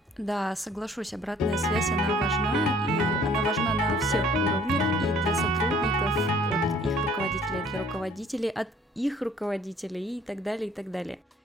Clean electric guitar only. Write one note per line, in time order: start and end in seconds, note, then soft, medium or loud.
1.53 1.63 B4 medium
1.64 1.75 G#4 medium
1.76 1.97 F#4 medium
1.98 2.09 B4 medium
2.09 2.20 G#4 medium
2.21 2.43 F#4 medium
2.44 2.54 G#4 medium
2.55 2.66 B4 medium
2.66 2.87 G#4 medium
2.88 2.99 A4 medium
3.00 3.21 B4 medium
3.35 3.45 C#5 medium
3.45 3.56 B4 medium
3.57 3.78 C#5 medium
3.79 4.01 A4 medium
4.02 4.23 B4 medium
4.24 4.35 C#5 medium
4.36 4.57 B4 medium
4.69 4.80 C#5 medium
4.80 4.91 B4 medium
4.92 5.03 B4 medium
5.16 5.26 B4 medium
5.26 5.37 G#4 medium
5.38 5.59 F#4 medium
5.60 5.71 B4 medium
5.71 5.82 G#4 medium
5.83 6.05 F#4 medium
6.06 6.17 G#4 medium
6.17 6.28 B4 medium
6.29 6.50 G#4 medium
6.52 6.62 A4 medium
6.97 7.07 C#5 medium
7.08 7.19 B4 medium
7.20 7.41 C#5 medium
7.43 7.64 A4 medium
7.65 7.87 B4 medium
7.89 7.99 C#5 medium
8.34 8.44 C#5 medium
8.44 8.55 B4 medium
8.57 8.67 B4 medium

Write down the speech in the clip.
Да, соглашусь, обратная связь, она важна, и она важна на всех уровнях, и для сотрудников от их руководителей, для руководителей от их руководителей и так далее, и так далее.